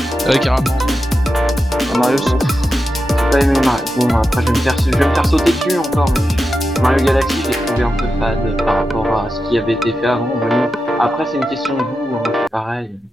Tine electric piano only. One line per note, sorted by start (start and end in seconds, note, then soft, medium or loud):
0.12 0.31 D#4 medium
0.12 0.31 F4 medium
0.12 0.31 G4 medium
0.12 0.31 A#4 medium
0.12 0.31 D5 medium
0.34 0.42 D#4 medium
0.34 0.42 F4 medium
0.34 0.42 G4 medium
0.34 0.42 A#4 medium
0.34 0.42 D5 loud
1.26 1.33 D4 medium
1.26 1.33 F4 medium
1.26 1.33 A4 medium
1.26 1.33 A#4 medium
1.26 1.33 D5 medium
1.35 1.49 D4 medium
1.35 1.49 F4 medium
1.35 1.49 A4 medium
1.35 1.49 A#4 medium
1.35 1.49 D5 loud
1.72 1.80 D4 medium
1.72 1.80 F4 medium
1.72 1.80 A4 medium
1.72 1.80 A#4 medium
1.72 1.80 D5 loud
3.09 3.17 D4 medium
3.09 3.17 F4 medium
3.09 3.17 A4 medium
3.09 3.17 A#4 medium
3.09 3.17 D5 medium
3.18 3.32 D4 loud
3.18 3.32 F4 medium
3.18 3.32 A4 medium
3.18 3.32 A#4 medium
3.18 3.32 D5 loud
3.55 3.64 D4 medium
3.55 3.64 F4 medium
3.55 3.64 A4 medium
3.55 3.64 A#4 medium
3.55 3.64 D5 loud
4.92 5.00 D#4 medium
4.92 5.00 F4 medium
4.92 5.00 G4 medium
4.92 5.00 A#4 medium
4.92 5.00 D5 medium
5.01 5.15 D#4 medium
5.01 5.15 F4 medium
5.01 5.15 G4 medium
5.01 5.15 A#4 medium
5.01 5.15 D5 loud
5.38 5.47 D#4 medium
5.38 5.47 F4 medium
5.38 5.47 G4 medium
5.38 5.47 A#4 medium
5.38 5.47 D5 loud
6.76 6.83 D#4 medium
6.76 6.83 F4 medium
6.76 6.83 G4 medium
6.76 6.83 A#4 medium
6.76 6.83 D5 medium
6.84 6.98 D#4 medium
6.84 6.98 F4 medium
6.84 6.98 G4 medium
6.84 6.98 A#4 medium
6.84 6.98 D5 loud
7.44 7.64 D#4 medium
7.44 7.64 F4 medium
7.44 7.64 G4 medium
7.44 7.64 A#4 medium
7.44 7.64 D5 medium
7.67 7.75 D#4 loud
7.67 7.75 F4 medium
7.67 7.75 G4 medium
7.67 7.75 A#4 medium
7.67 7.75 D5 loud
8.59 8.66 D4 medium
8.59 8.66 F4 medium
8.59 8.66 A4 medium
8.59 8.66 A#4 medium
8.59 8.66 D5 medium
8.68 8.81 D4 medium
8.68 8.81 F4 medium
8.68 8.81 A4 medium
8.68 8.81 A#4 medium
8.68 8.81 D5 loud
9.05 9.13 D4 medium
9.05 9.13 F4 medium
9.05 9.13 A4 medium
9.05 9.13 A#4 medium
9.05 9.13 D5 loud
10.42 10.49 D4 medium
10.42 10.49 F4 medium
10.42 10.49 A4 medium
10.42 10.49 A#4 medium
10.42 10.49 D5 medium
10.51 10.65 D4 medium
10.51 10.65 F4 medium
10.51 10.65 A4 medium
10.51 10.65 A#4 medium
10.51 10.65 D5 loud
10.88 10.96 D4 medium
10.88 10.96 F4 medium
10.88 10.96 A4 medium
10.88 10.96 A#4 medium
10.88 10.96 D5 loud
12.25 12.33 D#4 medium
12.25 12.33 F4 medium
12.25 12.33 G4 medium
12.25 12.33 A#4 medium
12.25 12.33 D5 medium
12.34 12.47 D#4 medium
12.34 12.47 F4 medium
12.34 12.47 G4 medium
12.34 12.47 A#4 medium
12.34 12.47 D5 loud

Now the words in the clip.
Ouais, carrément, moi. Un Mario, j'ai pas aimé Mario. Bon, après, je vais me faire, je vais me faire sauter dessus encore, mais Mario Galaxy, je l'ai trouvé un peu fade par rapport à ce qui avait été fait avant. Mais bon, après, c'est une question de goût, hein, c'est pareil.